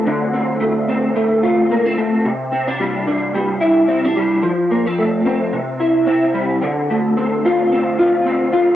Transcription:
X:1
M:4/4
L:1/16
Q:"Swing 16ths" 1/4=110
K:Dm
V:1 name="Clean electric guitar"
[D,A,CF]2 C2 A,2 C2 A,2 F2 B, C A,2 | C,2 C D G,2 D2 G,2 E2 C D G,2 | F,2 B, C A,2 C2 C,2 E2 C2 G,2 | D,2 A,2 C2 F2 C2 F2 C2 F2 |]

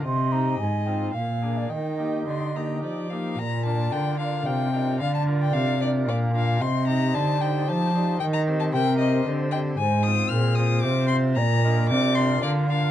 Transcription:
X:1
M:3/4
L:1/16
Q:1/4=112
K:Eb
V:1 name="Violin"
e8 f4 | g4 c'2 b2 d2 f2 | [K:Bb] b2 a2 g2 f2 g4 | f a2 g f2 d2 d2 f2 |
c'2 b2 a2 g2 a4 | g b2 a g2 e2 z2 g2 | [K:Fdor] a2 e'2 f'2 e'2 d'2 c'2 | b4 d'2 c'2 d2 f2 |]
V:2 name="Flute"
c'2 b2 a2 g2 f3 d | e8- e2 z2 | [K:Bb] d8 f2 e2 | d8 f4 |
e4 d4 c2 d2 | e4 B4 c2 e2 | [K:Fdor] c2 z2 A4 c4 | d2 e2 d4 f4 |]
V:3 name="Pipe organ"
z2 [CEG]2 z2 [CEF]2 z2 [B,DA]2 | z2 [B,EG]4 [B,EG]4 [B,EG]2 | [K:Bb] z2 [DFB]4 [DFB]4 [DFB]2 | z2 [DFB]4 [DFB]4 [DFB]2 |
z2 [EGc]4 [EGc]4 [EGc]2 | z2 [CGc]4 [CGc]4 [CGc]2 | [K:Fdor] z2 [CFc]4 [CFc]4 [CFc]2 | z2 [DFB]4 [DFB]4 [DFB]2 |]
V:4 name="Pipe organ" clef=bass
C,4 A,,4 B,,4 | E,4 D,4 F,4 | [K:Bb] B,,4 D,4 C,4 | D,4 C,4 B,,4 |
C,4 D,4 F,4 | E,4 C,4 D,4 | [K:Fdor] A,,4 B,,4 C,4 | B,,4 C,4 D,4 |]
V:5 name="Cello" clef=bass
C,4 A,,4 B,,4 | E,4 D,4 F,4 | [K:Bb] B,,4 D,4 C,4 | D,4 C,4 B,,4 |
C,4 D,4 F,4 | E,4 C,4 D,4 | [K:Fdor] A,,4 B,,4 C,4 | B,,4 C,4 D,4 |]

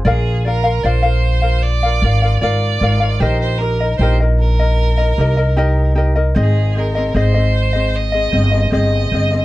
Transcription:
X:1
M:4/4
L:1/16
Q:1/4=76
K:Ab
V:1 name="Violin"
A2 B2 c4 =d4 d4 | c c B2 c2 B8 z2 | A2 B2 c4 e4 e4 |]
V:2 name="Ukulele"
[FB=df]2 [FBdf] [FBf] [FBdf] [FBf]2 [FBf]2 [FBf] [FBdf] [FBf] [FBdf]2 [FBdf] [FBf] | [EGBe]2 [EGBe] [EBe] [EGBe] [EBe]2 [EBe]2 [EBe] [EGBe] [EBe] [EGBe]2 [EGBe] [EBe] | [CAce]2 [CAce] [CAe] [CAce] [CAe]2 [CAe]2 [CAe] [CAce] [CAe] [CAce]2 [CAce] [CAe] |]
V:3 name="Upright bass" clef=bass
B,,,4 B,,,6 A,,,2 A,,,2 A,,,2 | B,,,4 B,,,6 C,,6 | A,,,4 A,,,6 G,,,2 G,,,2 G,,,2 |]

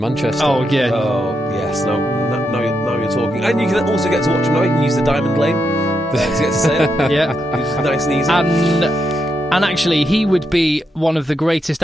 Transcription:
X:1
M:4/4
L:1/8
Q:1/4=62
K:D
V:1 name="Cornet"
A2 d6 | A4 c2 c2 | d8 |]
V:2 name="Flugelhorn"
D2 F2 G2 D2 | D4 E4 | F8 |]
V:3 name="Trombone" clef=bass
F,2 D,4 D,2 | F,2 E, D, E,2 A,2 | A,8 |]
V:4 name="Tuba" clef=bass
D, C, B,, A,, G,, B,, A,, G,, | A,, F,, B,,2 A,, G,, F,, E,, | D,,8 |]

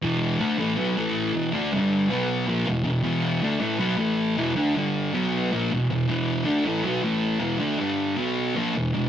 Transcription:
X:1
M:4/4
L:1/8
Q:1/4=158
K:Em
V:1 name="Distorted electric guitar" clef=bass
[E,,B,,E,]2 [D,A,D] [A,,E,A,] [B,,F,B,] [A,,E,A,]2 [E,,B,,E,] | [D,A,D] [G,,D,G,]2 [B,,F,B,]2 [^A,,=F,^A,] [E,,B,,] [E,,B,,] | [E,,B,,E,]2 [D,A,D] [A,,E,A,] [B,,F,B,] [A,,E,A,]2 [E,,B,,E,] | [D,A,D] [G,,D,G,]2 [B,,F,B,]2 [^A,,=F,^A,] [E,,B,,] [E,,B,,] |
[E,,B,,E,]2 [D,A,D] [A,,E,A,] [B,,F,B,] [A,,E,A,]2 [E,,B,,E,] | [D,A,D] [G,,D,G,]2 [B,,F,B,]2 [^A,,=F,^A,] [E,,B,,] [E,,B,,] |]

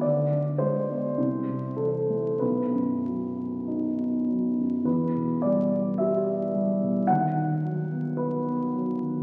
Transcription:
X:1
M:4/4
L:1/16
Q:1/4=52
K:Bphr
V:1 name="Grand piano"
d2 c4 A2 B6 z2 | B2 d2 e4 f4 B4 |]
V:2 name="Grand piano" clef=bass
D,, D, ^G, B, C,, C, E, A, B,,, F,, F, B, ^D B, F, F,, | E,, B,, G, B, G B, G, B,, ^D,, ^D, F, B,2 B, F, D, |]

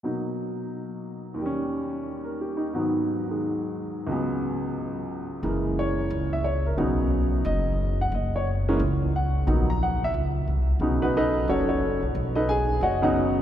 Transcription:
X:1
M:4/4
L:1/16
Q:"Swing" 1/4=179
K:F#mix
V:1 name="Grand piano"
z16 | z8 z2 A2 =G2 D2- | D z12 z3 | z16 |
z4 c6 e2 c2 A2 | z8 d6 f2 | d2 c2 z8 f4- | f2 a2 f2 e2 z8 |
z2 [B,DFB]2 [D=ABd]4 [CFAc]2 [CFAc]4 z2 | z2 [D=ABd]2 [Gg]4 [Fcdf]2 [Fcdf]4 z2 |]
V:2 name="Grand piano" clef=bass
[B,,F,A,D]16 | [D,,D,=G,C]16 | [G,,D,F,B,]6 [D,G,]8- [D,G,]2 | [C,,C,F,B,]16 |
[C,E,G,A,]8- [C,E,G,A,]2 z6 | [C,F,B,D]8- [C,F,B,D]2 z6 | z6 [E,G,A,C]2 z8 | [F,A,B,D]2 z12 z2 |
[C,F,B,D]8- [C,F,B,D]2 z6 | z8 z2 [C,F,B,D]6 |]
V:3 name="Upright bass" clef=bass
z16 | z16 | z16 | z16 |
F,,,8 C,,8 | B,,,8 F,,,8 | F,,,8 C,,8 | A,,,8 C,,4 ^B,,,4 |
B,,,8 F,,,6 A,,,2 | B,,,8 F,,,8 |]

